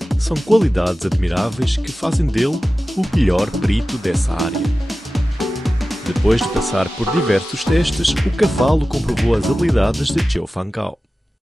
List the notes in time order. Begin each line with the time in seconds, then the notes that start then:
Already playing: riser
0.01 C#4, snare, closed hi-hat, high bongo, high conga, shekere
0.11 C#4, kick, closed hi-hat, shekere
0.26 E4, shekere
0.36 F#3 C#4 D4 E4, snare, open hi-hat, shekere
0.51 F#3 C#4 D4 E4, open hi-hat, shekere
0.61 kick, snare, closed hi-hat, shekere
0.77 C#4, shekere
0.86 E4, open hi-hat, shekere
1.01 closed hi-hat, high bongo, low conga, shekere
1.11 D4, kick, closed hi-hat, low conga, shekere
1.27 shekere
1.36 F#3 C#4 D4 E4, snare, open hi-hat, high conga, shekere
1.52 closed hi-hat, low conga, shekere
1.62 E4, kick, snare, closed hi-hat, shekere
1.77 D4, shekere
1.87 open hi-hat, shekere
2.02 C#4, closed hi-hat, high conga, shekere
2.12 C#4, kick, closed hi-hat, shekere
2.28 E4, high bongo, shekere
2.37 F#3 C#4 D4 F#4, snare, open hi-hat, shekere
2.52 F#3 C#4 D4 E4, closed hi-hat, shekere
2.63 kick, snare, closed hi-hat, shekere
2.78 C#4, open hi-hat, shekere
2.88 E4, open hi-hat, high bongo, shekere
3.03 snare, closed hi-hat, low conga, shekere
3.13 F#3 C#4 D4 F#4, kick, closed hi-hat, low conga, shekere
3.30 high bongo, shekere
3.39 C#4, snare, open hi-hat, high conga, shekere
3.53 F#3 C#4 D4 E4, closed hi-hat, low conga, shekere
3.63 E4, kick, snare, closed hi-hat, shekere
3.79 D4, shekere
3.89 snare, open hi-hat, shekere
4.04 C#4, closed hi-hat, high bongo, high conga, shekere
4.14 C#4, kick, snare, closed hi-hat, shekere
4.29 E4, shekere
4.39 F#3 C#4 D4 E4, snare, open hi-hat, shekere
4.54 F#3 C#4 D4 E4, open hi-hat, shekere
4.65 kick, snare, closed hi-hat, shekere
4.80 C#4, shekere
4.90 E4, snare, open hi-hat, shekere
5.05 closed hi-hat, high bongo, low conga, shekere
5.15 D4, kick, snare, closed hi-hat, low conga, shekere
5.31 shekere
5.39 B3 F#4 G4 A4, snare, open hi-hat, high conga, shekere
5.55 closed hi-hat, low conga, shekere
5.65 F#4, kick, snare, closed hi-hat, shekere
5.81 D4, snare, shekere
5.91 snare, open hi-hat, shekere
6.06 B3, snare, closed hi-hat, high conga, shekere
6.16 B3, kick, snare, closed hi-hat, shekere
6.31 F#4, snare, high bongo, shekere
6.41 B3 F#4 G4 B4, snare, open hi-hat, shekere
6.56 B3 D4 F#4 G4 A4, snare, closed hi-hat, shekere
7.06 B3 F#4 G4 A4
7.16 B3 F#4 G4 A4
7.66 D2 F#3 C#4 D4 E4, kick, closed hi-hat, crash, impact, high bongo, shekere
7.83 D4, shekere
7.92 open hi-hat, shekere
8.08 D2 C#4, closed hi-hat, high bongo, high conga, shekere
8.17 kick, clap, closed hi-hat, shekere
8.33 E4, shekere
8.42 D2 F#3 C#4 D4 E4, open hi-hat, shekere
8.58 F#3 C#4 D4 E4, open hi-hat, high bongo, shekere
8.68 kick, closed hi-hat, shekere
8.83 C#4, shekere
8.93 A1 E4, open hi-hat, high bongo, high conga, shekere
9.08 cross-stick, closed hi-hat, low conga, shekere
9.18 D4, kick, clap, closed hi-hat, low conga, shekere
9.34 D2, cross-stick, shekere
9.43 F#3 C#4 D4 E4, open hi-hat, high bongo, shekere
9.59 closed hi-hat, low conga, shekere
9.69 D2 E4, kick, closed hi-hat, shekere
9.84 D4, high bongo, shekere
9.94 open hi-hat, shekere
10.09 D2 C#4, closed hi-hat, high conga, shekere
10.19 kick, clap, closed hi-hat, shekere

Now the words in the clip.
são qualidades admiráveis que fazem dele o melhor perito dessa área. Depois de passar por diversos testes, o cavalo comprovou as habilidades de Zhou Fangao.